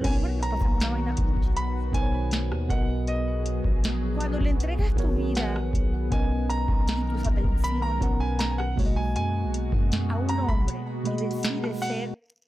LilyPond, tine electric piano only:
\new Staff \with { instrumentName = "Tine electric piano" } { \time 4/4 \key b \major \tempo 4 = 79 <b, b cis' dis' ais' cis''>4. r4 <b, b dis' ais' c'' cis''>4 <b, b fis' ais' dis''>8~ | <b, b fis' ais' dis''>4 r4. <dis b fis' ais' cis''>4 r8 | <b, b cis' ais' dis''>4. r4 <b, b cis' ais' fis''>4 <b, gis ais fis' cis'' dis''>8~ | <b, gis ais fis' cis'' dis''>4 r4. <b, gis ais fis' dis''>4 r8 | }